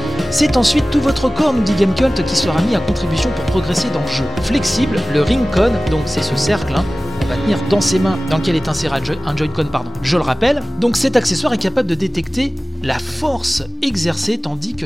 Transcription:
Already playing: grand piano C#2 G#2 C#4 D#4 F4 G#4 C#5, string section D#3 G#3 C#4 F4
0.04 steel-string acoustic guitar D#4
0.19 grand piano C#4 D#4 F4 G#4 D#5, snare, ride, tambourine
0.49 steel-string acoustic guitar F4, kick, ride, tambourine
0.78 grand piano C#4 D#4 F4 G#4 C5, kick, ride
1.08 steel-string acoustic guitar F4, grand piano C#5, kick, ride, tambourine
1.24 grand piano F5
1.38 grand piano C#4 D#4 F4 G#4 C#5 G#5, snare, ride, tambourine
1.68 steel-string acoustic guitar D#4, grand piano C#6, snare, ride, tambourine
1.98 grand piano C#2 C#3 C4 C#4 F4 A#4 C5, string section C#3 A#3 F4 C5, steel-string acoustic guitar F4, kick, ride, tambourine
2.28 ride, tambourine
2.44 steel-string acoustic guitar D#4
2.58 grand piano C4 C#4 F4 A#4 D#5, snare, ride, tambourine
2.88 steel-string acoustic guitar F4, kick, ride, tambourine
3.18 grand piano C4 C#4 F4 A#4 D#5, kick, ride, tambourine
3.48 steel-string acoustic guitar F4, kick, ride, tambourine
3.77 grand piano C4 C#4 F4 A#4 D#5, snare, ride, tambourine
4.07 ride, tambourine
4.37 grand piano G#2 D#3 F#3 C4 D#4 G#4 C5, string section D#3 F#3 G#3, steel-string acoustic guitar F4, kick, ride, tambourine
4.67 ride, tambourine
4.82 steel-string acoustic guitar D#4
4.97 grand piano C4 D#4 F#4 G#4 D#5, snare, ride, tambourine
5.26 steel-string acoustic guitar F#4, kick, ride, tambourine
5.56 grand piano C4 D#4 F#4 G#4 D#5, kick, ride, tambourine
5.86 steel-string acoustic guitar D#4, kick, ride, tambourine
6.17 grand piano C4 D#4 F#4 G#4 A#4, snare, tambourine
6.32 high tom
6.46 steel-string acoustic guitar D#4, mid tom, tambourine
6.61 floor tom
6.74 grand piano A#1 C#4 F4 G#4, string section C#3 G#3 F4 A#4, steel-string acoustic guitar C#4, kick, snare, tambourine
6.78 grand piano A#4
7.20 grand piano A#1 C#4 F4 G#4, steel-string acoustic guitar C#4, kick, crash, tambourine
7.24 grand piano A#4

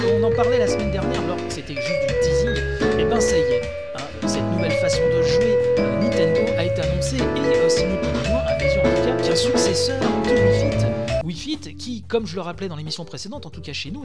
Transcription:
0.01 vibraphone A#4
0.08 upright bass G#1, kick, ride
0.32 vibraphone B4, kick
0.43 hi-hat pedal, ride
0.67 upright piano B3 D4 F4 G#4, vibraphone D5, ride
0.79 upright bass C#2, kick, ride
1.01 upright piano B3 D4 F4 G#4, ride
1.14 upright bass G2, hi-hat pedal, ride
1.38 ride
1.50 upright bass F#2, kick, ride
1.76 vibraphone D5
1.85 vibraphone C#5, hi-hat pedal, ride
2.08 vibraphone B4, muted upright bass stroke, kick, ride
2.21 upright bass C#2
2.47 vibraphone G#4
2.56 hi-hat pedal, ride
2.79 upright bass C2, upright piano A3 C#4 D4 F#4, vibraphone A4, snare, ride
2.91 upright bass B1, kick, ride
3.16 vibraphone B4
3.27 upright bass D#2, hi-hat pedal, ride
3.51 vibraphone D5, ride
3.63 upright bass E2, kick, ride
3.98 hi-hat pedal, ride
4.22 upright bass A#1, upright piano G#3 B3 C#4 E4, ride
4.34 upright bass A1, kick, ride
4.58 vibraphone D5
4.70 vibraphone C#5, hi-hat pedal, ride
4.93 upright bass G#1, vibraphone B4, kick, ride
5.06 upright bass E1
5.29 vibraphone B4, kick, ride
5.41 hi-hat pedal, ride
5.64 ride
5.76 upright bass A1, upright piano G#3 B3 C#4 E4, vibraphone D5, kick, ride
6.01 vibraphone C#5
6.12 vibraphone B4, hi-hat pedal, ride
6.35 vibraphone C#5, ride
6.47 upright bass A1, kick, ride
6.82 upright bass C#2, hi-hat pedal, ride
7.06 ride
7.18 upright bass D2, upright piano F#3 B3 D4 E4 A4, kick, ride
7.44 vibraphone B4
7.54 upright bass F#2, kick, hi-hat pedal, ride
7.76 vibraphone D5, kick, ride
7.89 upright bass E2
8.01 upright bass D2, snare
8.12 upright bass B1, snare
8.24 upright bass D2, vibraphone E5, kick, hi-hat pedal, ride
8.48 vibraphone D5, ride
8.59 upright bass C#2, vibraphone C#5, kick, ride
8.84 upright piano F3 B3 C#4 E4 A4, snare
8.96 upright bass B1, kick, hi-hat pedal, ride
9.19 vibraphone B4, ride
9.31 upright bass A1, kick, ride
9.43 snare
9.53 upright piano F3 B3 C#4 E4 A4, muted upright bass stroke, snare
9.65 upright bass G1, kick, hi-hat pedal, ride
9.89 ride
10.01 upright bass F#1, upright piano C#3 F#3 A3 E4 G#4, kick, snare, ride
10.24 vibraphone B4, kick, ride
10.36 upright bass G#1, kick, hi-hat pedal, ride
10.53 vibraphone C#5
10.62 vibraphone D5
10.72 upright bass A1, kick, ride
10.84 upright bass F#1
10.96 upright bass E1
11.07 upright bass B1, vibraphone E5, kick, hi-hat pedal, ride

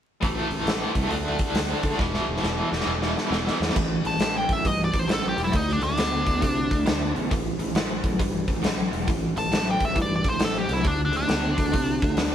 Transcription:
0.21 fingered electric bass A1, overdriven electric guitar A2 E3 A3, kick, open hi-hat
0.50 fingered electric bass A1, open hi-hat
0.66 fingered electric bass A1, snare, open hi-hat
0.94 fingered electric bass C2, overdriven electric guitar A2 E3 A3, kick, open hi-hat
1.08 fingered electric bass D2, overdriven electric guitar D3 A3 D4, open hi-hat
1.39 kick, open hi-hat
1.54 fingered electric bass D2, snare, open hi-hat
1.82 fingered electric bass D3, overdriven electric guitar D3 A3 D4, kick, open hi-hat
1.97 fingered electric bass E1, overdriven electric guitar E2 B2 E3, kick, snare
2.14 snare
2.29 fingered electric bass E1
2.37 snare
2.43 fingered electric bass E1, snare
2.71 fingered electric bass E1, overdriven electric guitar E2 B2 E3, snare
2.80 snare
2.86 fingered electric bass E1
3.02 snare
3.18 snare
3.30 fingered electric bass E1, overdriven electric guitar E2 B2 E3, snare
3.47 snare
3.60 fingered electric bass E2, snare
3.69 snare
3.75 fingered electric bass A1, overdriven electric guitar A2 E3, kick, crash
4.04 fingered electric bass A1, overdriven electric guitar A2 E3, lead electric guitar A5, open hi-hat
4.20 fingered electric bass A1, overdriven electric guitar A2 F#3, snare, open hi-hat
4.37 lead electric guitar G5
4.49 fingered electric bass A1, overdriven electric guitar A2 F#3, lead electric guitar E5, kick, open hi-hat
4.65 fingered electric bass G2, overdriven electric guitar A2 E3, lead electric guitar D#5, kick, open hi-hat
4.84 lead electric guitar D5
4.93 fingered electric bass A1, overdriven electric guitar A2 E3, kick, open hi-hat
4.99 lead electric guitar C5
5.07 fingered electric bass A1, overdriven electric guitar A2 F#3, snare, open hi-hat
5.13 lead electric guitar A4
5.29 lead electric guitar G4
5.36 fingered electric bass E1, overdriven electric guitar A2 F#3, open hi-hat
5.44 lead electric guitar E4
5.52 fingered electric bass D2, overdriven electric guitar D3 A3, kick, open hi-hat
5.56 lead electric guitar D#4
5.69 lead electric guitar D4, snare
5.82 fingered electric bass D2, overdriven electric guitar D3 A3, lead electric guitar D4, open hi-hat
5.97 fingered electric bass D2, overdriven electric guitar D3 B3, snare, open hi-hat
6.25 fingered electric bass D2, overdriven electric guitar D3 B3, kick, open hi-hat
6.41 fingered electric bass C3, overdriven electric guitar D3 A3, kick, open hi-hat
6.70 fingered electric bass D2, overdriven electric guitar D3 A3, kick, open hi-hat
6.86 fingered electric bass D2, overdriven electric guitar D3 B3, snare, open hi-hat
7.15 fingered electric bass A1, overdriven electric guitar D3 B3, open hi-hat
7.30 fingered electric bass A1, overdriven electric guitar A2 E3, kick, open hi-hat
7.59 fingered electric bass A1, overdriven electric guitar A2 E3, open hi-hat
7.75 fingered electric bass A1, overdriven electric guitar A2 F#3, snare, open hi-hat
8.04 fingered electric bass A1, overdriven electric guitar A2 F#3, kick, open hi-hat
8.19 fingered electric bass G2, overdriven electric guitar A2 E3, kick, open hi-hat
8.48 fingered electric bass A1, overdriven electric guitar A2 E3, kick, open hi-hat
8.63 fingered electric bass A1, overdriven electric guitar A2 F#3, snare, open hi-hat
8.92 fingered electric bass E1, overdriven electric guitar A2 F#3, open hi-hat
9.08 fingered electric bass A1, overdriven electric guitar A2 E3, kick, open hi-hat
9.36 fingered electric bass A1, overdriven electric guitar A2 E3, lead electric guitar A5, open hi-hat
9.51 fingered electric bass A1, overdriven electric guitar A2 F#3, snare, open hi-hat
9.71 lead electric guitar G5
9.79 fingered electric bass A1, overdriven electric guitar A2 F#3, kick, open hi-hat
9.85 lead electric guitar E5
9.96 fingered electric bass G2, overdriven electric guitar A2 E3, kick, open hi-hat
10.02 lead electric guitar D5
10.16 lead electric guitar D5
10.24 fingered electric bass A1, overdriven electric guitar A2 E3, kick, open hi-hat
10.29 lead electric guitar C5
10.39 fingered electric bass A1, overdriven electric guitar A2 F#3, snare, open hi-hat
10.45 lead electric guitar A4
10.58 lead electric guitar G4
10.68 fingered electric bass C2, overdriven electric guitar A2 F#3, open hi-hat
10.73 lead electric guitar E4
10.83 fingered electric bass D2, overdriven electric guitar D3 A3, kick, open hi-hat
10.88 lead electric guitar D4
11.05 lead electric guitar D4
11.11 fingered electric bass D2, overdriven electric guitar D3 A3, open hi-hat
11.17 lead electric guitar D4
11.28 fingered electric bass D2, overdriven electric guitar D3 B3, snare, open hi-hat
11.56 fingered electric bass D2, overdriven electric guitar D3 B3, kick, open hi-hat
11.72 fingered electric bass C3, overdriven electric guitar D3 A3, kick, open hi-hat
12.02 fingered electric bass D2, overdriven electric guitar D3 A3, kick, open hi-hat
12.17 fingered electric bass D2, overdriven electric guitar D3 B3, snare, open hi-hat

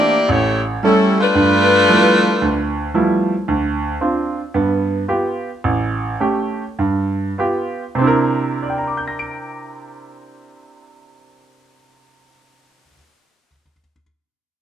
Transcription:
Already playing: grand piano E3 A3 A#3 C4 D4, saxophone section A#3 E4 G4 D5
0.29 grand piano A1, saxophone section A3 E4 G4 C#5
0.83 grand piano G3 A3 C#4, saxophone section G3 C#4 E4 A4
1.21 saxophone section A3 D4 F4 B4
1.35 grand piano G2
1.89 grand piano F3 G3 A3 B3 E4
2.42 grand piano D2
2.94 grand piano F3 G3 A3 B3 E4
3.48 grand piano D2
4.01 grand piano C4 D4 F4
4.54 grand piano G2 B3
5.08 grand piano B3 F4 G4
5.64 grand piano A1
6.20 grand piano A3 C#4 G4
6.79 grand piano G2
7.38 grand piano B3 F4 G4
7.95 grand piano C3 C4
8.01 grand piano D4 E4
8.07 grand piano A#4
8.62 grand piano D5
8.70 grand piano G5
8.78 grand piano A#5
8.87 grand piano D6
8.97 grand piano G6
9.08 grand piano A#6
9.19 grand piano D7

